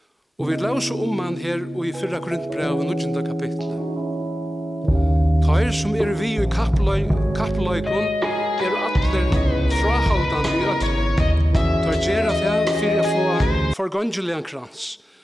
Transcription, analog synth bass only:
4.89 D#2
5.63 A#1
6.37 A#1
6.74 G1
7.11 G#1
7.85 C2
8.96 C2
9.32 C#2
10.07 G#1
10.81 G#1
11.18 D#2
11.55 E2
12.29 D2
13.41 D2

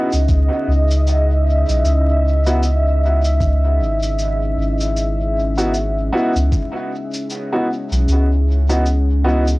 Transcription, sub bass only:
0.13 C#2
0.29 C#2
0.68 C#2
1.69 B1
1.84 C#2
3.79 G#1
4.57 G#1
6.35 C#2
7.91 B1
8.08 C#2

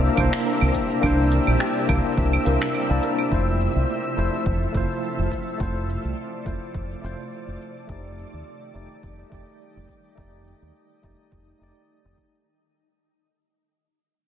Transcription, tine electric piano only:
Already playing: A#3 D4 E4 C5
0.15 A#3 D4 E4
0.20 C5
1.01 A#3 D4 E4
1.06 C5
1.87 A#3 D4 E4 C5
2.45 A#3 D4 E4 C5
2.89 A#3 D4 E4 D5
3.29 A3 E4 F4
3.34 C5
4.16 A3 E4 F4 C5
4.72 A3 E4 F4
4.77 C5
5.58 A3 E4 F4
5.63 C5
6.45 A3 E4 F4 C5
7.01 A3 E4 F4
7.06 C5
7.87 A3 D#4 G4
7.92 D5
8.74 A3 D#4 G4 D5
9.30 A3 D#4 G4
9.35 D5
10.15 A3 D#4 G4
10.20 D5
11.03 A3 D#4 G4 D5
11.58 A3 D#4 G4
11.63 D5

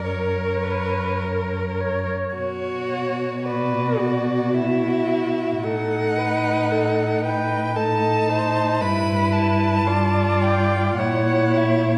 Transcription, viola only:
0.04 A#4
0.63 B4
1.23 A#4
1.81 C#5
3.46 B4
4.01 F#4
5.64 A4
6.18 B4
6.72 A4
7.24 B4
7.76 A4
8.29 C5
8.81 B4
9.87 D5
10.99 C#5

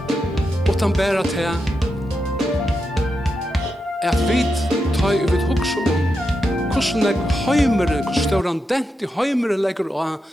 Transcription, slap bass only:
0.23 F1
0.37 F2
0.66 F2
1.24 F1
1.52 C#2
1.81 C2
2.10 C2
2.54 C2
2.68 C3
2.97 C2
4.13 D2
4.41 D2
4.85 D2
4.99 D3
5.28 D2
5.85 F2
6.14 B1
6.43 A#1
6.72 A#1
7.15 A#1
7.30 A#2
7.59 C2
8.16 D2

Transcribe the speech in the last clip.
utan bæra til at vi tar og vi hukse om hvordan jeg høymere, hvordan støren dent i høymere legger å